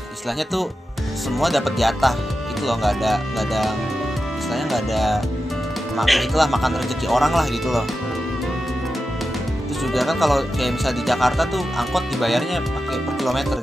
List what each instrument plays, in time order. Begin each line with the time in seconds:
Already playing: tenor saxophone G#3
0.97 fingered electric bass G1, overdriven electric guitar G2 D3 G3, fm electric piano G2 A3 D4 G4 A4, string machine G4 D5 A5 D6, kick, closed hi-hat, crash
1.23 fingered electric bass G1, fm electric piano A3 D4 G4 A4, tenor saxophone C4, closed hi-hat
1.38 closed hi-hat
1.50 overdriven electric guitar G2 D3 G3, fm electric piano A3 D4 G4 C5, snare, closed hi-hat, tambourine
1.64 fingered electric bass G2, analog polysynth D4 A4
1.76 overdriven electric guitar D3 G3, fm electric piano A3 D4 G4 A4, kick, closed hi-hat
1.90 fingered electric bass G1
2.03 fingered electric bass A1, overdriven electric guitar G2 D3 G3, fm electric piano A3 D4 G4 C5, analog polysynth D4 A4, tenor saxophone D4, kick, closed hi-hat
2.30 fingered electric bass D2, fm electric piano A3 D4 G4 C5, kick, closed hi-hat
2.44 analog polysynth D4 A4
2.57 fm electric piano A3 D4 G4 A4, snare, closed hi-hat, tambourine
2.70 fingered electric bass A1
2.78 tenor saxophone G4
2.83 fingered electric bass C2, fm electric piano C3 C4 D4 E4 G4, overdriven electric guitar C3 G3 C4, string machine G3 C6 E6, analog polysynth E4 G4 D5, tenor saxophone F#4, kick, open hi-hat
2.96 fingered electric bass B1
3.10 fingered electric bass C2, tenor saxophone G4, closed hi-hat
3.36 fingered electric bass C2, fm electric piano C4 D4 E4 G4, closed hi-hat
3.50 closed hi-hat
3.62 overdriven electric guitar C3 G3 C4, fm electric piano C4 D4 E4 G4, tenor saxophone F#4, snare, closed hi-hat, tambourine
3.76 fingered electric bass C3, analog polysynth E4 G4 D5
3.89 overdriven electric guitar G3 C4, fm electric piano C4 D4 E4 G4, closed hi-hat
4.03 fingered electric bass C2
4.15 fingered electric bass D2, overdriven electric guitar C3 G3, fm electric piano C4 D4 E4 G4, analog polysynth E4 G4 D5, tenor saxophone E4, kick, closed hi-hat
4.19 overdriven electric guitar C4
4.43 fingered electric bass E2, fm electric piano C4 D4 E4 G4, closed hi-hat
4.56 analog polysynth E4 G4 D5
4.70 fm electric piano C4 D4 E4 G4, tenor saxophone C4, snare, closed hi-hat, tambourine
4.83 fingered electric bass C2
4.96 fingered electric bass G1, fm electric piano C4 D4 E4 G4, analog polysynth E4 G4 D5, kick, open hi-hat
5.09 fingered electric bass G#1
5.22 fingered electric bass A1, overdriven electric guitar A2 E3 A3, fm electric piano A2 B3 C4 E4 A4, string machine A4 C5 B5 E6, kick, closed hi-hat
5.49 fingered electric bass A1, fm electric piano B3 C4 E4 A4, tenor saxophone D4, closed hi-hat
5.63 closed hi-hat
5.75 overdriven electric guitar A2 E3 A3, fm electric piano B3 C4 E4 A4, snare, closed hi-hat, tambourine
5.89 fingered electric bass A2, analog polysynth E4 A4 C5
6.02 overdriven electric guitar E3 A3, fm electric piano B3 C4 E4 A4, kick, closed hi-hat
6.16 fingered electric bass B1
6.28 fingered electric bass C2, overdriven electric guitar A2 E3, fm electric piano B3 C4 E4 A4, analog polysynth C4 E4 B4, tenor saxophone E4, kick, closed hi-hat
6.32 overdriven electric guitar A3
6.55 fingered electric bass E2, fm electric piano B3 C4 E4 A4, kick, closed hi-hat
6.69 analog polysynth C4 E4 B4
6.82 fm electric piano B3 C4 E4 A4, snare, closed hi-hat, tambourine
6.95 fingered electric bass C2
7.08 fingered electric bass G1, fm electric piano B3 C4 E4 A4, analog polysynth C4 E4 B4, tenor saxophone G4, open hi-hat
7.22 fingered electric bass G#1
7.35 fingered electric bass A1, overdriven electric guitar A2 E3 A3, fm electric piano A2 B3 C4 E4 A4, tenor saxophone A4, kick, closed hi-hat
7.49 closed hi-hat
7.61 fingered electric bass A1, fm electric piano B3 C4 E4 C5, closed hi-hat
7.76 closed hi-hat
7.87 overdriven electric guitar A2 E3 A3, fm electric piano B3 C4 E4 A4, tenor saxophone G4, snare, closed hi-hat, tambourine
8.01 fingered electric bass A2, analog polysynth C4 E4 B4
8.14 fm electric piano B3 C4 E4 A4, closed hi-hat
8.28 fingered electric bass A1
8.40 fingered electric bass B1, overdriven electric guitar A2 E3, fm electric piano B3 C4 E4 A4, analog polysynth C4 E4 B4, tenor saxophone F#4, closed hi-hat
8.45 overdriven electric guitar A3
8.67 fingered electric bass C2, fm electric piano B3 C4 E4 A4, closed hi-hat
8.81 analog polysynth C4 E4 B4
8.94 fm electric piano B3 C4 E4 A4, tenor saxophone E4, snare, closed hi-hat
9.08 fingered electric bass A1
9.20 fm electric piano B3 C4 E4 A4, analog polysynth C4 E4 B4, snare, open hi-hat
9.34 fingered electric bass F#1, snare
9.47 fingered electric bass G1, overdriven electric guitar G2 D3 G3, fm electric piano G2 A3 D4 G4 A4, string machine G3 D5 A5 D6, kick, closed hi-hat
9.73 fingered electric bass G1, fm electric piano A3 D4 G4 B4, tenor saxophone G4, closed hi-hat
9.88 closed hi-hat
10.00 overdriven electric guitar G2 D3 G3, fm electric piano A3 D4 G4 B4, snare, closed hi-hat, tambourine
10.14 fingered electric bass G2, analog polysynth D4 A4
10.26 overdriven electric guitar D3 G3, fm electric piano A3 D4 G4 A4, kick, closed hi-hat
10.40 fingered electric bass G1
10.53 fingered electric bass A1, overdriven electric guitar G2 D3 G3, fm electric piano A3 D4 G4 A4, analog polysynth D4 A4, tenor saxophone A4, kick, closed hi-hat
10.79 fingered electric bass D2, fm electric piano A3 D4 G4 A4, kick, closed hi-hat
10.94 analog polysynth D4 A4
11.06 fm electric piano A3 D4 G4 A4, tenor saxophone G4, snare, closed hi-hat, tambourine
11.20 fingered electric bass A1
11.33 fingered electric bass C2, fm electric piano C3 D4 E4 G4 C5, overdriven electric guitar C3 G3 C4, analog polysynth D4 E4 G4, string machine E5, kick, open hi-hat
11.47 fingered electric bass B1
11.60 fingered electric bass C2, tenor saxophone F#4, closed hi-hat
11.86 fingered electric bass C2, fm electric piano D4 E4 G4 C5, closed hi-hat
12.00 closed hi-hat
12.12 overdriven electric guitar C3 G3 C4, fm electric piano D4 E4 G4 C5, tenor saxophone E4, muted fingered electric bass stroke, snare, closed hi-hat, tambourine
12.26 fingered electric bass C3, analog polysynth D4 E4 G4
12.39 overdriven electric guitar G3 C4, fm electric piano D4 E4 G4 C5, tenor saxophone G4, closed hi-hat
12.53 fingered electric bass C2
12.65 fingered electric bass D2, overdriven electric guitar C3 G3, fm electric piano D4 E4 G4 C5, analog polysynth D4 E4 G4, kick, closed hi-hat
12.69 overdriven electric guitar C4
12.92 fingered electric bass E2, fm electric piano D4 E4 G4 C5, closed hi-hat
13.06 analog polysynth D4 E4 G4
13.18 fm electric piano D4 E4 G4 C5, snare, closed hi-hat, tambourine
13.33 fingered electric bass C2
13.45 fingered electric bass G1, fm electric piano D4 E4 G4 C5, analog polysynth D4 E4 G4, kick, open hi-hat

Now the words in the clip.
istilahnya tuh semua dapat jatah. Itu loh nggak ada nggak ada istilahnya nggak ada mak itulah makan rezeki orang lah gitu loh. Terus juga kan kalau kayak misalnya di Jakarta tuh angkot dibayarnya pakai per kilometer